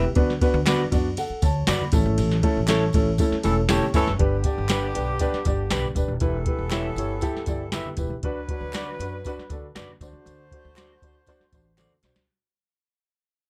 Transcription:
0.03 upright bass C#2
0.15 upright bass D2, upright piano B3 D4 F#4 B4, kick, ride, muted conga
0.30 snare
0.41 upright piano B3 D4 F#4 B4, kick, ride, tambourine, muted conga
0.54 upright bass D2
0.66 upright piano B3 D4 F#4 B4, clean electric guitar F#4 B4 D5, snare, clap, ride, tambourine, high conga
0.92 upright bass F#2, upright piano B3 D4 F#4 D5, kick, ride, tambourine, low conga
1.17 upright piano A4 F#5, ride, tambourine, muted conga
1.30 muted upright bass stroke
1.42 upright bass D2, upright piano C#5 A5, kick, ride, tambourine, muted conga
1.67 upright bass F#2, clean electric guitar F#4 B4 D5, upright piano D5 B5, snare, clap, ride, tambourine, high conga
1.81 high conga
1.92 upright bass A1, upright piano A3 C#4 E4 A4, kick, ride, tambourine
2.05 upright bass G#1
2.18 upright bass A1, ride, tambourine, muted conga
2.31 snare
2.43 upright piano A3 C#4 E4 A4, kick, ride, muted conga
2.57 upright bass A1
2.67 upright piano A3 C#4 E4 A4, clean electric guitar E4 A4 C#5, snare, clap, ride, tambourine, high conga
2.93 upright bass A1, upright piano A3 C#4 E4 A4, kick, ride, tambourine
3.18 upright piano A3 C#4 E4 A4, kick, ride, tambourine, muted conga, low conga
3.32 muted upright bass stroke, snare
3.43 upright bass E1, horn section E3 C#4 A4, upright piano A3 C#4 E4 A4, ride, tambourine, muted conga
3.69 upright piano A3 C#4 E4 G4, clean electric guitar E4 A4 C#5, snare, clap, ride, tambourine, high conga
3.83 high conga
3.94 upright bass F#1, horn section E3 C#4 A4, upright piano A3 C#4 E4 B4, clean electric guitar E4 A4 C#5, kick, ride, tambourine
4.07 upright bass F#1, snare
4.19 upright bass G1, horn section D3 B3 G4, upright piano D4 G4 B4, kick, closed hi-hat
4.44 upright piano D4 G4 D5, kick, closed hi-hat, tambourine, muted conga
4.58 upright bass G1
4.69 upright piano D4 G4 B4, clean electric guitar G4 B4 D5, snare, clap, closed hi-hat, tambourine, high conga
4.94 upright bass B1, upright piano D4 G4 B4, closed hi-hat, tambourine
5.19 upright piano D4 G4 B4, kick, closed hi-hat, tambourine, muted conga
5.33 muted upright bass stroke, snare
5.45 upright bass G1, upright piano D4 G4 D5, kick, closed hi-hat, tambourine, muted conga
5.70 upright bass B1, upright piano D4 G4 B4, clean electric guitar G4 B4 D5, snare, clap, closed hi-hat, tambourine, high conga
5.84 high conga
5.95 upright bass E1, upright piano D4 G4 B4, kick, closed hi-hat, tambourine
6.08 upright bass D#1
6.20 upright bass E1, horn section E3 B3 A4, upright piano E4 G4 B4, kick, closed hi-hat, tambourine, muted conga
6.46 upright piano E4 G4 B4, kick, closed hi-hat, muted conga
6.59 upright bass E1
6.70 upright piano E4 G4 C#5, clean electric guitar G4 B4 E5, snare, clap, closed hi-hat, tambourine, high conga
6.96 upright bass G1, upright piano E4 G4 C#5, closed hi-hat, tambourine
7.21 upright piano E4 G4 A4, kick, closed hi-hat, tambourine, muted conga, low conga
7.34 muted upright bass stroke, snare
7.46 upright bass G1, upright piano E4 G4 D5, kick, closed hi-hat, tambourine, muted conga, low conga
7.72 upright piano E4 G4 B4, clean electric guitar G4 B4 E5, snare, clap, closed hi-hat, tambourine, high conga
7.86 high conga
7.97 upright bass E1, upright piano E4 G4 B4, kick, closed hi-hat, tambourine
8.10 upright bass C#2
8.23 upright bass D2, horn section F#3 D4 B4, upright piano D4 F#4 B4, kick, closed hi-hat, muted conga
8.49 upright piano D4 F#4 B4, kick, closed hi-hat, muted conga
8.61 upright bass D2
8.73 upright piano D4 F#4 B4, clean electric guitar F#4 B4 D5, snare, clap, closed hi-hat, tambourine, high conga
8.99 upright bass F#2, upright piano D4 F#4 B4, closed hi-hat, tambourine
9.25 upright piano D4 F#4 B4, kick, closed hi-hat, tambourine, muted conga
9.38 muted upright bass stroke, snare
9.50 upright bass D2, upright piano D4 F#4 A4, kick, closed hi-hat, tambourine, muted conga
9.75 upright bass F#2, upright piano D4 F#4 B4, clean electric guitar F#4 B4 D5, snare, clap, closed hi-hat, tambourine, high conga
9.88 high conga
10.01 upright bass D2, horn section A3 F#4 C5, upright piano D4 F#4 C5, kick, closed hi-hat, tambourine
10.13 upright bass C#2
10.25 upright bass D2, closed hi-hat, tambourine, muted conga
10.51 upright piano D4 F#4 C5, kick, closed hi-hat, muted conga
10.65 upright bass D2
10.76 upright piano D4 F#4 C5, clean electric guitar F#4 C5 D5, snare, clap, closed hi-hat, tambourine, high conga
11.02 upright bass D2, upright piano D4 F#4 C5, kick, closed hi-hat, tambourine
11.26 upright piano D4 F#4 C5, kick, closed hi-hat, tambourine, muted conga, low conga
11.40 muted upright bass stroke, snare
11.52 upright bass A1, upright piano D4 F#4 C5, kick, closed hi-hat, tambourine, muted conga, low conga
11.78 upright piano D4 F#4 A4, clean electric guitar F#4 C5 D5, snare, clap, closed hi-hat, tambourine, high conga
11.90 high conga
12.03 upright bass B1, upright piano D4 F#4 C5, snare, closed hi-hat, tambourine
12.16 upright bass C#2, snare

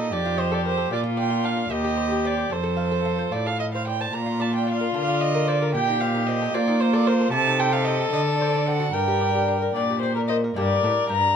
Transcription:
Already playing: cello A#2, violin D#4 D#5, lute A4
0.12 lute F2 D#4, cello F2, violin G4 D5
0.25 lute F4
0.38 violin C5, lute D#5
0.52 lute A4, violin D5
0.65 lute A#4, violin C5
0.77 lute A4
0.91 lute A#2, cello A#2, violin F4 D5
1.03 lute F4
1.17 lute D5, violin G5
1.30 lute F4
1.44 lute D4, violin F5
1.57 lute A#4
1.70 lute D#2, cello D#2, violin G4 D#5
1.84 lute G4
1.97 lute C5
2.12 lute G4
2.25 lute C4, violin D5
2.37 lute C5
2.50 lute F2, cello F2, violin A4 C5
2.63 lute A4
2.77 lute F5
2.91 lute A4
3.05 lute F4
3.18 lute C5
3.32 lute A2 F4, cello A2, violin D5
3.46 lute A4, violin F5
3.60 violin D#5, lute F5
3.73 lute C5, violin F5
3.87 lute D5, violin G5
4.01 lute C5, violin A5
4.13 lute A#2, cello A#2, violin F4 A#5
4.26 lute F4
4.40 lute D5, violin A5
4.53 lute F4, violin G5
4.67 lute D4
4.71 violin F5
4.81 lute A#4
4.94 lute D3 D4, cello D3, violin F5
5.08 lute F4
5.21 lute D5, violin D#5
5.35 lute A#4
5.48 lute C5, violin D5
5.62 lute A#4
5.74 cello A#2, lute A#2, violin G4 G5
5.88 lute D#4
6.00 lute C5, violin F5
6.15 lute D#4
6.27 lute C4, violin D#5
6.41 lute A4
6.54 cello A#3, lute A#3 C4, violin F4 D5
6.68 lute D#4
6.80 lute C5, violin C5
6.93 lute A4, violin D5
7.07 lute A#4, violin C5
7.20 lute A4
7.32 cello C3, lute C3, violin A4 A5
7.47 lute D#4
7.60 lute C5, violin G5
7.73 lute D#4, violin F5
7.85 lute C4, violin D#5
8.00 lute A4
8.12 cello D3, lute D3, violin D#5
8.27 lute D4
8.40 lute C5, violin D5
8.54 lute D4
8.66 lute C4, violin F#5
8.80 lute F#4
8.93 lute G2, cello G2, violin A#4 G5
9.08 lute G4
9.21 lute D5
9.35 lute G4
9.48 lute D4
9.62 lute A#4
9.75 cello A#2, lute A#2 D4, violin D5
9.90 lute G4
10.01 violin C5, lute D5
10.15 violin A#4, lute A#4
10.28 lute C5, violin D#5
10.44 lute A#4
10.56 lute G2 A#3 D4 G4, cello G2, violin A#4 D5
10.83 cello A2, lute A2
11.09 cello G2, lute G2, violin A#5

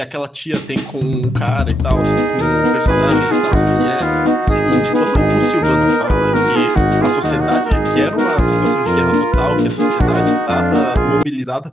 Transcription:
0.54 snare
0.76 snare
1.01 high tom
1.13 high tom
1.23 mid tom
1.35 mid tom
1.48 mid tom
1.59 floor tom
1.69 floor tom
1.80 floor tom
1.90 tuba G#1, trumpet D#4, kick
1.94 flugelhorn G#4
2.03 snare
2.16 trombone B3, euphonium D#4, snare
2.38 tuba D#2, trumpet D#4, flugelhorn A#4, snare
2.64 trombone B3, euphonium D#4, snare
2.86 tuba G#1, trumpet G#4, flugelhorn B4, kick
3.09 trombone B3, euphonium D#4, flugelhorn A#4, snare
3.13 trumpet F#4
3.21 snare
3.30 trombone B3, euphonium D#4, trumpet F4, flugelhorn G#4, snare
3.43 snare
3.52 tuba G#1, trumpet D#4, flugelhorn F#4, kick
3.66 snare
3.78 trombone B3, euphonium D#4
4.00 tuba D#2, trumpet B3, flugelhorn F4, snare
4.24 trombone B3, euphonium D#4, trumpet D#4, flugelhorn F#4, snare
4.46 tuba G#1, trumpet D#4, flugelhorn G#4, kick
4.70 trombone B3, euphonium D#4, snare
4.83 snare
4.91 trombone B3, euphonium D#4, trumpet G#4, flugelhorn B4, snare
5.06 snare
5.14 tuba G#1, trumpet D#4, flugelhorn G#4, kick
5.28 snare
5.39 trombone B3, euphonium D#4, snare
5.61 tuba D#2, trumpet D#4, flugelhorn A#4, snare
5.85 trombone B3, euphonium D#4, snare
6.04 trumpet A#4, flugelhorn B4 D5
6.09 tuba G#1, trumpet G#4, kick
6.31 trombone B3, euphonium D#4, trumpet F#4, flugelhorn A#4, snare
6.46 snare
6.54 trombone B3, euphonium D#4, trumpet F4, flugelhorn G#4, snare
6.68 snare
6.75 tuba G#1, trumpet D#4, flugelhorn F#4, kick
6.91 snare
7.00 trombone B3, euphonium D#4, trumpet F4, flugelhorn G#4, snare
7.22 tuba D#2, trumpet D#4, flugelhorn F#4, snare
7.29 trumpet D4, flugelhorn F4
7.40 trumpet D#4, flugelhorn F#4
7.49 trombone B3, euphonium D#4, snare
7.64 trumpet F#4, flugelhorn A#4
7.70 tuba G#1, trumpet D#4, flugelhorn G#4, kick
7.84 snare
7.95 trombone B3, euphonium D#4, snare
8.15 trombone B3, euphonium D#4, trumpet F#4, flugelhorn A#4, snare
8.28 snare
8.37 tuba A#1, trumpet F4, flugelhorn G#4, kick
8.51 snare
8.62 trombone A#3, euphonium D4, snare
8.86 tuba F2, trumpet F4, flugelhorn A#4, snare
9.11 trombone A#3, euphonium D4, snare
9.32 tuba A#1, trumpet F4, flugelhorn B4, kick
9.57 trombone A#3, euphonium D4, snare
9.69 snare
9.78 trombone A#3, euphonium D4, trumpet F4, flugelhorn G#4, snare
9.90 snare
10.00 tuba A#1, trumpet D4, flugelhorn F#4, kick
10.08 trumpet F4, flugelhorn G#4
10.13 flugelhorn F#4, snare
10.18 trumpet D#4
10.25 trombone A#3, euphonium D4, snare
10.47 tuba F2, trumpet D4, flugelhorn F4, snare
10.71 trombone A#3, euphonium D4, flugelhorn F#4, snare
10.75 trumpet D#4
10.94 tuba A#1, trumpet F4, flugelhorn G#4, kick
11.19 trombone A#3, euphonium D4

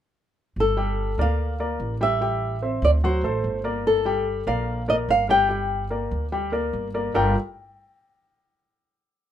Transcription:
0.56 upright bass G1
0.60 nylon-string guitar A4
0.77 grand piano G3 G4 G5
1.18 upright bass D2, grand piano A#3 A#4 D5, nylon-string guitar F5
1.60 grand piano A#3 A#4 D5
1.80 upright bass A1
2.01 grand piano G3 G4 G5, nylon-string guitar E5
2.21 grand piano G3 G4 G5
2.62 grand piano C4 C5 E5
2.82 upright bass D2, nylon-string guitar D5
3.04 grand piano F#3 F#4 F#5, nylon-string guitar C5
3.23 upright bass A1, grand piano A3 A4 C5
3.44 upright bass G1
3.64 grand piano A#3 A#4 D5
3.87 nylon-string guitar A4
4.05 grand piano G3 G4 G5
4.47 upright bass A#1, grand piano A#3 A#4 D5, nylon-string guitar F5
4.88 grand piano A#3 A#4 D5, nylon-string guitar D#5
5.09 upright bass G1, nylon-string guitar F5
5.29 grand piano G3 G4 G5, nylon-string guitar G5
5.49 grand piano G3 G4 G5
5.90 grand piano A#3 A#4 D5
6.11 upright bass D2
6.32 grand piano G3 G4 G5
6.52 grand piano A#3 A#4 D5
6.73 upright bass G1
6.94 grand piano A#3 A#4 D5
7.14 upright bass G1, grand piano G3 D4 F4 G4 A4 A#4, nylon-string guitar G5

